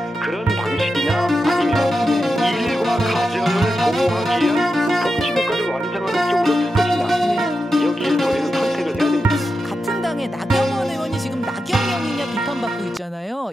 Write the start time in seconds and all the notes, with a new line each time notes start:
Already playing: A#2 F3 A#3 A#4
0.14 A#4, tabla na
0.47 A#4, tabla na, tabla ge
0.65 A4
0.78 C5, tabla ge
0.95 A#4
1.09 F4, tabla tin, tabla ge
1.29 D4
1.44 F4
1.60 D4
1.73 C4, tabla na, tabla ge
1.91 A#3
2.07 D4
2.22 C4
2.36 A#3, tabla te
2.51 A3, tabla te
2.67 C4, tabla ke
2.82 A#3, tabla te
2.98 A3, tabla tin, tabla ge
3.15 A#3
3.46 F3
3.62 A3, tabla na, tabla ge
3.78 A#3
3.92 C4, tabla te
4.07 A3, tabla ge
4.23 A#3, tabla tin
4.40 D4
4.55 F4, tabla na
4.73 D4
4.87 F4, tabla te
5.02 A#4, tabla te
5.18 D5, tabla ke
5.34 C5, tabla te
5.49 A#4, tabla tin
5.80 A#4, tabla na
6.07 A4
6.12 F4 A#4, tabla tin
6.43 D4 A#4
6.75 F4 A#4, tabla na, tabla ge
7.07 F4 A#4
7.37 D4 A#4, tabla na
7.72 D4
8.01 C4 A#4, tabla te
8.09 D4
8.17 C4, tabla te
8.32 A#4, tabla ke
8.48 tabla te
8.53 C4
8.64 A#4, tabla te
8.78 tabla te
8.95 tabla ke
9.00 D4
9.10 tabla te
9.25 A#2 F3, tabla na, tabla ge
9.30 A#3
9.59 A#4
9.88 A#4, tabla na
10.50 C4, tabla na, tabla ge
11.13 A#4, tabla tin, tabla ge
11.43 A#4, tabla na
11.73 A#3, tabla na, tabla ge
12.37 tabla na
12.67 A#4, tabla na